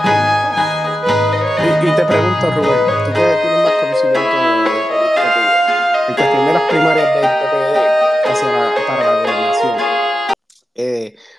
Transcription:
0.01 0.38 G#1 loud
0.01 0.51 G#5 loud
0.06 0.57 D#4 medium
0.06 0.56 G#4 medium
0.06 0.56 B4 medium
0.06 0.58 D#5 medium
0.53 0.90 D#2 medium
0.53 0.83 D#4 medium
0.53 0.83 G#4 medium
0.53 0.91 G#5 medium
0.57 0.83 B4 medium
0.57 0.83 D#5 medium
0.84 1.07 G#4 soft
0.84 1.07 B4 soft
0.84 1.08 D#5 soft
1.04 1.40 G#1 medium
1.04 1.34 B4 medium
1.08 1.58 D#4 medium
1.08 1.60 G#4 medium
1.08 1.59 B4 medium
1.08 1.60 D#5 medium
1.33 1.43 D#5 medium
1.44 1.58 C#5 medium
1.57 1.92 D#2 loud
1.57 1.85 D#4 medium
1.57 1.86 G#4 medium
1.57 1.86 B4 medium
1.57 1.84 D#5 medium
1.57 1.85 D#5 medium
1.85 2.10 G#4 soft
1.85 2.10 B4 soft
1.85 2.08 D#5 medium
1.85 2.10 D#5 soft
2.08 2.26 G#1 medium
2.08 2.61 D#4 medium
2.08 2.58 G#4 medium
2.08 2.63 G#4 medium
2.08 2.62 B4 medium
2.08 2.62 D#5 medium
2.36 2.58 B1 medium
2.60 2.85 A#1 medium
2.60 2.89 D#4 medium
2.60 2.89 G#4 medium
2.60 2.90 B4 medium
2.60 2.89 B4 medium
2.60 2.89 D#5 medium
2.86 3.09 G#1 medium
2.86 3.13 C#5 medium
2.86 3.14 D#5 soft
2.92 3.14 G#4 soft
2.92 3.14 B4 soft
3.14 3.65 D#4 medium
3.14 3.65 G#4 medium
3.14 3.65 C5 medium
3.14 3.94 D#5 medium
3.14 3.65 D#5 medium
3.66 4.14 D#4 medium
3.66 4.14 G#4 medium
3.66 4.15 C5 medium
3.66 4.15 D#5 medium
3.93 4.19 C5 medium
4.14 4.65 E4 medium
4.14 4.67 E4 loud
4.14 4.66 G#4 medium
4.14 4.66 C#5 medium
4.14 4.66 E5 medium
4.66 5.16 E4 medium
4.66 5.16 G#4 medium
4.66 4.91 C#5 medium
4.66 5.17 C#5 medium
4.66 5.17 E5 medium
4.91 5.18 D#5 medium
5.17 5.67 F4 medium
5.17 5.66 G#4 medium
5.17 5.68 C5 medium
5.17 5.96 F5 loud
5.17 5.68 F5 medium
5.68 6.17 F4 medium
5.68 6.16 G#4 medium
5.68 6.18 C5 medium
5.68 6.17 F5 medium
5.94 6.19 D#5 medium
6.17 6.69 G#4 medium
6.17 6.72 G#4 medium
6.17 6.69 A#4 medium
6.17 6.70 D5 medium
6.17 6.70 F5 medium
6.70 6.97 G#4 medium
6.70 6.97 A#4 soft
6.70 6.96 D5 medium
6.70 6.99 F5 loud
6.70 6.96 F5 medium
6.97 7.22 A#4 soft
6.97 7.22 D5 soft
6.97 7.73 D#5 medium
6.97 7.22 F5 soft
7.22 7.73 G4 medium
7.22 7.74 A#4 medium
7.22 7.74 D#5 medium
7.22 7.74 G5 medium
7.74 8.01 G4 medium
7.74 8.01 A#4 soft
7.74 8.27 D#5 medium
7.74 8.00 D#5 medium
7.74 8.00 G5 medium
8.01 8.26 A#4 soft
8.01 8.25 D#5 soft
8.01 8.25 G5 soft
8.25 8.75 D#4 medium
8.25 8.78 G#4 medium
8.25 8.75 G#4 medium
8.25 8.76 C5 medium
8.25 8.77 D#5 medium
8.76 9.03 D#4 medium
8.76 9.03 G#4 medium
8.76 9.02 C5 medium
8.76 9.03 C#5 medium
8.76 9.01 D#5 medium
9.01 9.27 G#4 soft
9.01 9.27 C5 soft
9.01 9.26 D#5 medium
9.01 9.27 D#5 medium
9.25 9.77 F4 medium
9.25 9.59 G#4 medium
9.25 9.78 G#4 medium
9.25 9.78 C#5 medium
9.25 9.78 F5 medium
9.59 9.76 A#4 medium
9.77 10.28 F4 medium
9.77 10.30 G#4 medium
9.77 10.29 G#4 medium
9.77 10.29 C#5 medium
9.77 10.29 F5 medium
10.29 10.34 G4 medium
10.29 10.34 A#4 medium
10.29 10.34 D#5 medium
10.29 10.34 G5 medium

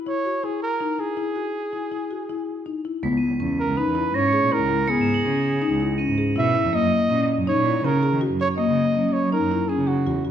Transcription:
0.07 0.18 E4 medium
0.07 0.46 C#5 medium
0.25 0.37 F#4 medium
0.43 0.67 E4 medium
0.43 0.62 G#4 medium
0.62 1.01 A#4 medium
0.81 0.92 D#4 medium
0.98 1.10 E4 medium
0.98 2.67 G#4 medium
1.17 1.29 E4 medium
1.36 1.59 F#4 soft
1.73 1.85 E4 medium
1.92 2.03 E4 medium
2.11 2.22 F#4 medium
2.29 2.53 E4 medium
2.66 2.78 D#4 medium
2.85 2.97 E4 soft
3.03 3.11 C#2 medium
3.03 3.26 B3 medium
3.03 3.58 B6 soft
3.13 3.28 C#2 medium
3.17 3.69 D#7 soft
3.40 3.56 E2 medium
3.40 3.63 C#4 medium
3.59 3.79 A#4 medium
3.68 3.76 C#2 medium
3.77 3.89 D#4 medium
3.77 4.17 B4 medium
3.86 4.09 E2 medium
3.95 4.07 E4 medium
4.14 4.30 G#2 medium
4.14 4.26 C#4 medium
4.14 4.54 C#5 medium
4.14 4.69 A#6 medium
4.28 4.80 C#7 soft
4.33 4.45 G#4 medium
4.42 4.57 A#2 medium
4.52 4.63 E4 medium
4.52 4.91 A#4 medium
4.61 4.76 C#2 medium
4.69 4.81 E4 medium
4.88 5.12 B3 medium
4.88 6.00 G#4 medium
4.88 5.42 C#7 medium
4.98 5.21 G#2 medium
4.98 5.54 E7 soft
5.14 5.65 F#7 soft
5.26 5.41 C#3 medium
5.26 5.49 C#4 medium
5.53 5.68 C#3 medium
5.62 5.74 D#4 medium
5.71 5.87 C#2 medium
5.80 5.92 E4 medium
5.98 6.11 C#4 medium
5.98 6.53 D#7 soft
6.08 6.24 G#2 medium
6.18 6.30 G#4 medium
6.36 6.59 B2 medium
6.36 6.48 E4 medium
6.36 6.76 E5 medium
6.55 6.67 E4 medium
6.65 6.72 E2 medium
6.73 6.81 F#2 loud
6.73 6.96 A#3 medium
6.73 7.30 D#5 loud
6.82 6.98 F#2 medium
7.09 7.25 A#2 medium
7.09 7.33 C#4 medium
7.37 7.45 F#2 medium
7.47 7.59 D#4 medium
7.47 7.86 C#5 medium
7.56 7.79 A#2 medium
7.65 7.77 E4 medium
7.83 7.99 C#3 medium
7.83 7.96 C#4 medium
7.83 8.22 A#4 medium
8.03 8.14 G#4 medium
8.12 8.27 D#3 medium
8.21 8.33 F#4 medium
8.30 8.46 F#2 medium
8.40 8.51 F#4 medium
8.40 8.49 C#5 medium
8.58 8.81 A#3 medium
8.58 9.14 D#5 medium
8.67 8.90 C#3 medium
8.95 9.11 F#3 medium
8.95 9.19 C#4 medium
9.13 9.31 C#5 medium
9.23 9.38 F#3 medium
9.32 9.44 D#4 medium
9.32 9.70 A#4 medium
9.41 9.56 F#2 medium
9.51 9.63 E4 medium
9.69 9.81 C#4 medium
9.69 9.89 G#4 medium
9.78 9.93 C#3 medium
9.87 10.24 F#4 medium
9.87 9.99 G#4 medium
10.06 10.29 E2 medium
10.06 10.18 F#4 medium
10.25 10.30 F#4 medium

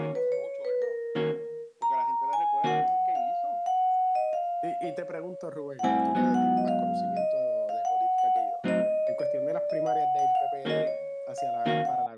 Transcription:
0.00 0.10 D#3 medium
0.00 0.10 A#3 medium
0.00 0.11 C#4 medium
0.00 0.11 F#4 medium
0.00 0.12 C#5 medium
0.15 0.32 B4 medium
0.32 0.65 C#5 medium
0.65 0.81 B4 medium
0.82 1.60 A#4 medium
1.15 1.30 D#3 medium
1.15 1.30 A#3 medium
1.15 1.30 C#4 medium
1.15 1.30 F#4 medium
1.82 2.33 A#5 loud
2.33 2.63 G#5 loud
2.64 2.79 D#3 medium
2.64 2.79 A#3 medium
2.64 2.79 C#4 medium
2.64 2.79 F#4 medium
2.64 3.12 F#5 loud
3.15 3.66 F5 loud
3.66 4.17 F#5 medium
4.15 4.23 D#5 medium
4.33 4.83 F5 medium
4.84 5.62 C#5 medium
5.79 6.12 A2 medium
5.79 5.83 F#5 medium
5.84 6.12 G3 medium
5.84 6.12 C4 medium
5.84 6.12 E4 medium
5.84 6.29 G#5 loud
6.15 7.21 G#2 medium
6.15 7.21 F#3 medium
6.15 7.22 B3 medium
6.15 7.22 D#4 medium
6.34 6.55 F#5 loud
6.57 6.65 D#5 medium
6.68 7.17 F5 loud
7.17 7.62 D#5 loud
7.69 7.84 F5 medium
7.85 8.17 F#5 medium
8.18 8.32 F#5 medium
8.36 8.50 F5 medium
8.64 8.79 A2 medium
8.64 8.79 F#3 medium
8.64 8.80 C4 medium
8.64 8.80 D#4 medium
8.68 9.08 D#5 medium
9.07 9.15 C#5 medium
9.19 9.68 D5 medium
9.70 9.84 D#5 medium
9.86 10.18 F#5 medium
10.19 10.32 F#5 medium
10.35 10.49 F5 loud
10.65 10.80 D#3 medium
10.65 10.80 A#3 medium
10.65 10.80 C#4 medium
10.65 10.81 F#4 medium
10.69 10.84 D#5 medium
10.87 11.35 C#5 medium
11.38 11.68 F5 medium
11.66 11.80 D#3 medium
11.66 11.80 A#3 medium
11.66 11.80 C#4 medium
11.66 11.81 F#4 medium
11.66 11.82 F5 medium
11.85 12.07 F#5 medium

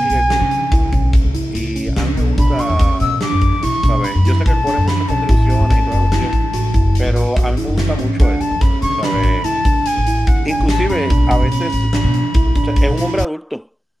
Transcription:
0.00 0.22 B3 medium
0.00 1.10 G#5 medium
0.10 0.35 B1 medium
0.10 closed hi-hat soft
0.30 0.64 C#4 medium
0.30 snare medium
0.30 closed hi-hat medium
0.41 0.58 C#3 medium
0.51 closed hi-hat medium
0.72 0.89 C#2 medium
0.72 0.89 E4 medium
0.72 kick loud
0.72 closed hi-hat medium
0.93 1.18 B1 medium
0.93 1.26 C#4 medium
0.93 kick medium
0.93 closed hi-hat soft
1.13 kick medium
1.13 closed hi-hat medium
1.24 1.41 C#2 medium
1.34 1.68 E4 medium
1.34 closed hi-hat medium
1.55 1.72 C#2 medium
1.55 closed hi-hat medium
1.76 2.09 C#4 medium
1.76 closed hi-hat medium
1.86 1.95 B1 medium
1.96 2.15 C#2 medium
1.96 snare medium
1.96 closed hi-hat medium
2.17 2.36 B1 medium
2.17 2.34 B3 medium
2.17 closed hi-hat soft
2.38 2.55 B1 medium
2.38 2.72 D4 medium
2.38 2.62 B5 medium
2.38 kick loud
2.38 closed hi-hat medium
2.59 3.01 C#6 medium
2.59 closed hi-hat medium
2.70 2.86 E2 medium
2.79 3.13 C#4 medium
2.79 kick loud
2.79 closed hi-hat medium
3.00 3.17 B2 medium
3.00 3.20 E6 medium
3.00 closed hi-hat medium
3.21 3.55 D4 medium
3.21 3.65 D6 medium
3.21 snare medium
3.21 closed hi-hat medium
3.32 3.49 F#2 medium
3.41 kick medium
3.41 closed hi-hat medium
3.63 3.71 B1 medium
3.63 3.80 E4 medium
3.63 4.06 C#6 medium
3.63 closed hi-hat medium
3.83 4.00 B2 medium
3.83 4.17 D4 medium
3.83 kick medium
3.83 closed hi-hat medium
4.04 4.46 B5 medium
4.04 closed hi-hat medium
4.15 4.40 F#2 medium
4.25 4.59 E4 medium
4.25 snare soft
4.25 closed hi-hat soft
4.46 4.63 B2 medium
4.46 4.89 A5 medium
4.46 kick medium
4.46 closed hi-hat medium
4.67 5.00 D4 medium
4.67 snare soft
4.67 closed hi-hat medium
4.77 5.02 F#2 medium
4.88 5.10 B5 medium
4.88 snare medium
4.88 closed hi-hat medium
5.08 5.25 B1 medium
5.08 5.25 C#4 medium
5.08 6.95 A5 medium
5.08 closed hi-hat medium
5.29 5.54 A1 medium
5.29 5.63 E4 medium
5.29 kick medium
5.29 closed hi-hat medium
5.50 closed hi-hat medium
5.61 5.77 A2 medium
5.71 6.04 C#4 medium
5.71 kick loud
5.71 snare soft
5.71 closed hi-hat medium
5.92 6.16 F#1 medium
5.92 closed hi-hat medium
6.12 6.46 E4 medium
6.12 snare loud
6.12 closed hi-hat medium
6.23 6.39 A2 medium
6.33 kick medium
6.33 closed hi-hat medium
6.53 6.70 A1 medium
6.53 6.71 F#4 medium
6.53 closed hi-hat medium
6.74 6.99 F#1 medium
6.74 7.08 E4 medium
6.74 kick medium
6.74 closed hi-hat medium
6.95 closed hi-hat medium
7.06 7.22 A1 medium
7.16 7.49 F#4 medium
7.16 closed hi-hat medium
7.36 7.53 A1 medium
7.36 kick medium
7.36 closed hi-hat medium
7.57 7.91 E4 medium
7.57 closed hi-hat medium
7.68 7.93 F#1 medium
7.78 snare loud
7.78 closed hi-hat medium
7.99 8.07 A1 medium
7.99 8.16 C#4 medium
7.99 closed hi-hat medium
8.20 8.36 D2 medium
8.20 8.53 D4 medium
8.20 8.42 F#5 medium
8.20 kick medium
8.20 closed hi-hat medium
8.41 8.63 A5 medium
8.41 closed hi-hat medium
8.51 8.68 F#2 medium
8.61 8.95 C#4 medium
8.61 8.81 B5 medium
8.61 kick loud
8.61 snare soft
8.61 closed hi-hat medium
8.82 8.99 D3 medium
8.82 9.01 C#6 loud
8.82 closed hi-hat medium
9.03 9.37 D4 medium
9.03 9.46 B5 medium
9.03 snare medium
9.03 closed hi-hat medium
9.14 9.30 A1 medium
9.23 kick medium
9.23 closed hi-hat medium
9.44 9.53 D2 medium
9.44 9.61 E4 medium
9.44 9.88 A5 medium
9.44 closed hi-hat medium
9.65 9.82 D3 medium
9.65 9.99 D4 medium
9.65 kick medium
9.65 closed hi-hat medium
9.86 10.29 G#5 medium
9.86 closed hi-hat medium
9.97 10.22 A1 medium
10.07 10.41 E4 medium
10.07 closed hi-hat medium
10.27 10.44 D3 medium
10.27 10.48 F#5 medium
10.27 kick loud
10.27 closed hi-hat medium
10.48 10.82 D4 medium
10.48 10.68 G#5 medium
10.48 closed hi-hat medium
10.59 10.84 A1 medium
10.69 10.89 A5 medium
10.69 snare medium
10.69 closed hi-hat medium
10.90 11.07 F#2 medium
10.90 11.07 C#4 medium
10.90 13.25 B5 medium
10.90 closed hi-hat medium
11.10 11.35 B1 medium
11.10 11.44 D4 medium
11.10 kick loud
11.10 closed hi-hat medium
11.31 kick medium
11.31 closed hi-hat medium
11.42 11.59 B2 medium
11.52 11.86 C#4 medium
11.52 closed hi-hat medium
11.72 11.98 A1 medium
11.72 closed hi-hat medium
11.93 12.27 D4 medium
11.93 snare medium
11.93 closed hi-hat medium
12.04 12.21 B2 medium
12.14 closed hi-hat medium
12.34 12.52 B1 medium
12.34 12.52 E4 medium
12.34 kick loud
12.34 closed hi-hat medium
12.55 12.81 A1 medium
12.55 12.90 D4 medium
12.55 kick medium
12.55 closed hi-hat medium
12.76 kick medium
12.76 closed hi-hat medium
12.87 13.04 B1 medium
12.97 13.25 E4 medium
12.97 snare soft
12.97 closed hi-hat medium
13.18 13.25 B1 medium
13.18 closed hi-hat medium

